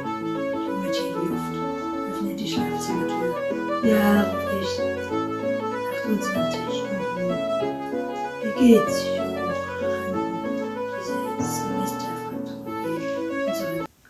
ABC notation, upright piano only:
X:1
M:4/4
L:1/8
Q:"Swing" 1/4=190
K:A
V:1 name="Upright piano"
A,, E, C E C E C E, | E,, E, C E C E C E, | [E,,,E,,]2 [G,B,E]2 z2 [G,B,E]2 | [F,,,F,,]2 [A,CF]2 z2 [A,CF]2 |
[A,,,A,,]2 [A,B,C]2 z2 [A,B,C]2 | [E,,,E,,]2 [A,B,C]2 z2 [A,B,C]2 | [C,,C,]2 [B,C^E]2 z2 [B,CE]2 | [F,,,F,,]2 [A,CF]2 z2 [A,CF]2 |
[A,,,A,,]2 [A,B,C]2 z2 [A,B,C]2 | [E,,,E,,]2 [A,B,C]2 z2 [A,B,C]2 | A,, E, C E C E E, C |]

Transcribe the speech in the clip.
Ich hole tiefe Luft. Öffne die Schlafzimmertür. Ja, ruf ich. 28 Stunden. Wie geht's, Johann? Dieses Semester fragte Ruby unsere